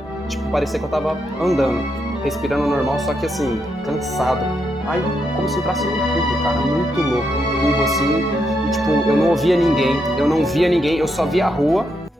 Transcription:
<<
  \new Staff \with { instrumentName = "Violin section" } { \time 6/8 \key d \major \tempo 4. = 51 e''4 g''8 cis'''4 ais''8 | a''4 g''8 fis''4. | gis''16 a''16 b''2~ b''16 d'''16 | cis'''4. a''4. |
b''4 a''8 fis''4 e''8 | }
  \new Staff \with { instrumentName = "Violin section" } { \time 6/8 \key d \major g'4 ais'8 e''4 d''8 | d''4 b'8 a'4. | b'16 cis''16 d''2~ d''16 fis''16 | e''4. cis''4. |
d''4 cis''8 a'4 g'8 | }
  \new Staff \with { instrumentName = "Viola section" } { \time 6/8 \key d \major <g g'>16 <ais e'>16 <g g'>16 <ais e'>16 <g g'>16 <ais e'>16 <g g'>16 <ais e'>16 <g g'>16 <ais e'>16 <g g'>16 <ais e'>16 | <fis fis'>16 <a a'>16 <fis fis'>16 <a a'>16 <fis fis'>16 <a a'>16 <fis fis'>16 <a a'>16 <fis fis'>16 <a a'>16 <fis fis'>16 <a a'>16 | <b e'>16 <gis d'>16 <b e'>16 <gis d'>16 <b e'>16 <gis d'>16 <b e'>16 <gis d'>16 <b e'>16 <gis d'>16 <b e'>16 <gis d'>16 | <g g'>16 <a a'>16 <g g'>16 <a a'>16 <g g'>16 <a a'>16 <g g'>16 <a a'>16 <g g'>16 <a a'>16 <g g'>16 <a a'>16 |
<fis fis'>16 <a a'>16 <fis fis'>16 <a a'>16 <fis fis'>16 <a a'>16 <a cis'>16 <g e'>16 <a cis'>16 <g e'>16 <a cis'>16 <g e'>16 | }
  \new Staff \with { instrumentName = "Cello section" } { \time 6/8 \key d \major e4 g8 cis'4 ais8 | a4 g8 fis4. | gis16 a16 b2~ b16 d'16 | cis'4. a4. |
b4 a8 fis4 e8 | }
  \new Staff \with { instrumentName = "Double bass section" } { \clef bass \time 6/8 \key d \major cis,4. cis,4. | d,4. d,4. | d,4. d,4. | cis,4. cis,4. |
d,4. a,,4. | }
>>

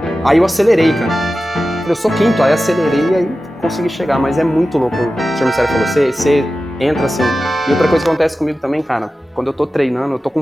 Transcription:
<<
  \new Staff \with { instrumentName = "Bandoneon" } { \time 4/4 \key d \minor \tempo 4 = 117 << { r4. g''8 a''8 f''4 d''8 | e''4. r2 r8 | r4. a''8 bes''8 g''4 e''8 | r4. g''8 a''8 fis''4 d''8 | } \\ { r2 <d'' f''>8 <a' d''>4. | <a' cis''>2 r2 | r2 <e'' g''>8 <bes' e''>4. | r2 <c'' d''>8 <a' c''>4. | } >> }
  \new Staff \with { instrumentName = "Grand piano" } { \clef bass \time 4/4 \key d \minor <e, e g bes g'>4. <bes,, bes, e g bes g'>8 <f, f a d' a'>8 r8 <f, f a d' a'>8 r8 | <a,, a, e a cis' a'>4. <e,, e, e a cis' a'>4. <a,, a, e a cis' a'>8 r32 b,,32 c,32 cis,32 | <d, d f a d' a'>4. <a,, a, f a d' a'>8 <c, c e bes c' g'>8 r8 <g,, g, e bes c' g'>8 r8 | <f, f a c' a'>4. <c, c f a c' a'>8 <fis, d fis a c' fis'>8 r8 <fis, d fis a c' fis'>8 r8 | }
>>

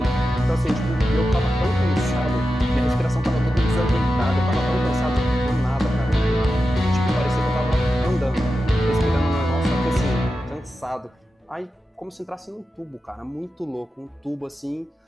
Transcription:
<<
  \new Staff \with { instrumentName = "Tonewheel organ" } { \time 4/4 \key b \minor \tempo 4 = 94 <d' fis' b'>1 | <d' fis' b'>1 | <d' fis' b'>1 | \tuplet 3/2 { <c' dis' g'>8 <b d' fis'>4~ } <b d' fis'>2~ <b d' fis'>8 <d' a' cis''>8 |
r1 | }
  \new Staff \with { instrumentName = "Overdriven electric guitar" } { \clef bass \time 4/4 \key b \minor <b, b>8 b,8 b,8 <a, a>8 <b, b>8 <fis fis'>8 <b, b>4 | <b, b>8 b,8 b,8 <a, a>8 <b, b>8 <fis fis'>8 <b, b>4 | <b, b>8 b,8 b,8 <a, a>8 <b, b>8 <fis fis'>8 <b, b>4 | <b, b>8 b,8 b,8 <a, a>8 <e e'>4 <b, b>8 <b, fis b>8 |
r1 | }
  \new Staff \with { instrumentName = "Fingered electric bass" } { \clef bass \time 4/4 \key b \minor b,,8 b,,8 b,,8 a,,8 b,,8 fis,8 b,,4 | b,,8 b,,8 b,,8 a,,8 b,,8 fis,8 b,,4 | b,,8 b,,8 b,,8 a,,8 b,,8 fis,8 b,,4 | b,,8 b,,8 b,,8 a,,8 e,4 b,,8 b,,8 |
r1 | }
  \new DrumStaff \with { instrumentName = "Drums" } \drummode { \time 4/4 <hho bd>8 hho8 <hho sn>8 <hho bd>8 <hho bd>8 hho8 <hho sn>8 hho8 | <hho bd>8 hho8 <hho sn>8 <hho bd>8 <hho bd>8 hho8 <hho sn>8 hho8 | <hho bd>8 hho8 <hho sn>8 <hho bd>8 <hho bd>8 hho8 <hho sn>8 hho8 | <hho bd>8 hho8 <hho sn>8 <hho bd>8 <hho bd>8 hho8 <hho sn>8 <cymc bd>8 |
r4 r4 r4 r4 | }
>>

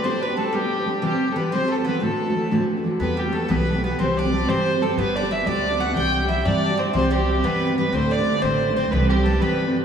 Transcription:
<<
  \new Staff \with { instrumentName = "Accordion" } { \time 6/8 \key c \lydian \tempo 4. = 122 c''8 b'8 a'8 g'4. | g'4 b'8 c''8 a'8 b'8 | a'2 r4 | b'8 g'8 a'8 b'4 b'8 |
c''8 d''4 c''4 a'8 | b'8 d''8 e''8 d''4 fis''8 | g''4. d''4. | c''8 g'4 b'4 b'8 |
c''8 d''4 c''4 c''8 | b'8 g'8 a'8 b'4 r8 | }
  \new Staff \with { instrumentName = "Fiddle" } { \time 6/8 \key c \lydian c''8 b'8 a'8 g'4. | g'8.~ g'32 a'32 b'8 c''8 a'8 b'8 | a'2 r4 | b'8 g'8 a'8 b'4 b'8 |
c''8 d''4 c''4 a'8 | b'8 d''8 e''8 d''4 fis''8 | g''4 e''8 d''4 c''8 | c''8 g'4 b'4 b'8 |
c''8 d''4 c''4 c''8 | b'8 g'4 b'4 r8 | }
  \new Staff \with { instrumentName = "Bouzouki" } { \time 6/8 \key c \lydian c'8 b8 a8 g4. | g4 b8 c'8 a8 b8 | a2 r4 | b8 g8 a8 b4 b8 |
c'8 d'4 c'4 a8 | b8 d'8 e'8 d'4 fis'8 | g'4 e'8 d'4 c'8 | c'8 g4 b4 b8 |
c'8 d'4 c'4 c'8 | b8 g8 a8 b4 r8 | }
  \new Staff \with { instrumentName = "Steel-string acoustic guitar" } { \time 6/8 \key c \lydian <g b d' g'>16 <b d' g'>8 <b d' g'>16 <g b d' g'>8 <g b d' g'>16 <b d' g'>8 <b d' g'>16 <g b d' g'>8 | <c e g c' g'>16 <g c' g'>8 <g c' g'>16 <e g c' g'>8 <c e g c' g'>16 <g c' g'>8 <g c' g'>16 <e g c' g'>8 | <d, a, e a d' fis'>16 <e a d' fis'>8 <e a d' fis'>16 <e a d' fis'>8 <d, a, e a d' fis'>16 <e a d' fis'>8 <e a d' fis'>16 <e a d' fis'>8 | <e g b g'>8. <g b g'>16 <e g b g'>16 <g b g'>16 <e g b g'>8. <g b g'>16 <e g b g'>16 <g b g'>16 |
<c e g c' g'>8. <g c' g'>16 <e g c' g'>16 <g c' g'>16 <c e g c' g'>8. <g c' g'>16 <e g c' g'>16 <g c' g'>16 | <g b d' g'>8. <b d' g'>16 <g b d' g'>16 <b d' g'>16 <g b d' g'>8. <b d' g'>16 <g b d' g'>16 <b d' g'>16 | <c e g d' g'>8. <g d' g'>16 <e g d' g'>16 <g d' g'>16 <c e g d' g'>8. <g d' g'>16 <e g d' g'>16 <g d' g'>16 | <c e g c' g'>8. <g c' g'>16 <e g c' g'>16 <g c' g'>16 <c e g c' g'>8. <g c' g'>16 <e g c' g'>16 <g c' g'>16 |
<d, a, d a d' e'>8. <d a d' e'>16 <d a d' e'>16 <d a d' e'>16 <d, a, d a d' e'>8. <d a d' e'>16 <d a d' e'>16 <d a d' e'>16 | <c e g c' g'>8. <g c' g'>16 <e g c' g'>16 <g c' g'>16 <c e g c' g'>8. <g c' g'>16 <e g c' g'>16 r16 | }
  \new Staff \with { instrumentName = "Upright bass" } { \clef bass \time 6/8 \key c \lydian r2. | r2. | r2. | e,4. b,,4. |
c,4. g,4. | g,,4. d,4. | c,4. g,4. | c,4. g,4. |
d,4. a,,4. | c,4. g,4. | }
>>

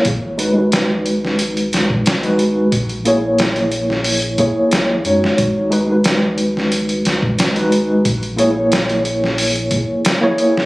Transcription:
<<
  \new Staff \with { instrumentName = "Tine electric piano" } { \time 4/4 \key gis \minor \tempo 4 = 90 r8 <gis dis' fis' b'>16 <gis dis' fis' b'>2~ <gis dis' fis' b'>8 <gis dis' fis' b'>8. | r8 <ais e' gis' cis''>16 <ais e' gis' cis''>4.~ <ais e' gis' cis''>16 <ais e' gis' cis''>4 <gis dis' fis' cis''>8~ | <gis dis' fis' cis''>8 <gis dis' fis' b'>16 <gis dis' fis' b'>2~ <gis dis' fis' b'>8 <gis dis' fis' b'>8. | r8 <ais e' gis' cis''>16 <ais e' gis' cis''>2~ <ais e' gis' cis''>8 <ais e' gis' cis''>8. | }
  \new Staff \with { instrumentName = "Sub bass" } { \clef bass \time 4/4 \key gis \minor gis,,2~ gis,,8 gis,,4. | ais,,2~ ais,,8 r8 gis,,8 fis,8 | gis,,2~ gis,,8 gis,,4. | ais,,2~ ais,,8 r4. | }
  \new DrumStaff \with { instrumentName = "Drums" } \drummode { \time 4/4 <hh bd>8 hh8 <hh sn>8 hh16 sn16 hh16 hh16 <hh sn>16 bd16 <hh sn>16 hh16 hh8 | <hh bd>16 hh16 hh8 <hh sn>16 hh16 hh16 sn16 hho16 hh16 <hh bd>8 <hh sn>8 hh16 sn16 | <hh bd>8 hh8 <hh sn>8 hh16 sn16 hh16 hh16 <hh sn>16 bd16 <hh sn>16 hh16 hh8 | <hh bd>16 hh16 hh8 <hh sn>16 hh16 hh16 sn16 hho16 hh16 <hh bd>8 <hh sn>8 hh16 sn16 | }
>>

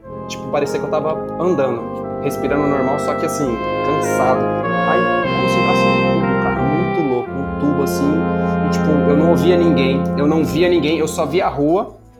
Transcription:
<<
  \new Staff \with { instrumentName = "Trumpet" } { \time 3/4 \key f \minor \tempo 4 = 96 c''4 bes'8 aes'4 des''8 | c''8 e''2~ e''8 | c''4 bes'8 aes'8 des''4 | c''4. bes'8 g'4 |
f'2.~ | f'2. | }
  \new Staff \with { instrumentName = "Trumpet" } { \time 3/4 \key f \minor aes'2. | g'2. | f'2 f'4 | c'2 c'8 r8 |
c'2.~ | c'2. | }
  \new Staff \with { instrumentName = "French horn" } { \time 3/4 \key f \minor c'2. | c'2. | c'2 bes4 | bes2 bes8 r8 |
aes2.~ | aes2. | }
  \new Staff \with { instrumentName = "Trombone" } { \clef bass \time 3/4 \key f \minor aes2. | bes2. | aes2 f4 | f2 e8 r8 |
f2.~ | f2. | }
  \new Staff \with { instrumentName = "Tuba" } { \clef bass \time 3/4 \key f \minor f,,2 aes,,4 | g,,2. | aes,,2 bes,,4 | c,2 c,8 r8 |
f,2.~ | f,2. | }
>>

